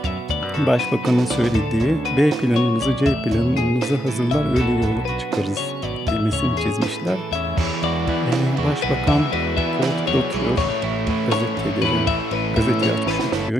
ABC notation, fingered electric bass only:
X:1
M:6/8
L:1/16
Q:3/8=80
K:A
V:1 name="Fingered electric bass" clef=bass
F,, z D,, F,,2 z4 z C,,2 | D,,2 C,, D,,2 z4 z B,,, z | A,,, z C,, E,,2 z4 z _B,,,2 | B,,,2 G,,, B,,,2 z4 z G,,, z |
A,,, z C,, E,,2 z4 z E,,2 | E,, z E,,2 E,4 E,, z B,,,2 | E,, z E,,2 E,4 E,, z B,,,2 | A,,, z A,,,2 A,,4 A,,, z E,,2 |
A,,, z A,,,2 A,,4 A,,, z F,,,2 |]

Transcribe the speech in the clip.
başbakanın söylediği B planımızı C planımızı hazırlar öyle yola çıkarız demesini çizmişler. Ee, başbakan koltukta oturuyor gazeteleri gazeteyi açmış okuyor.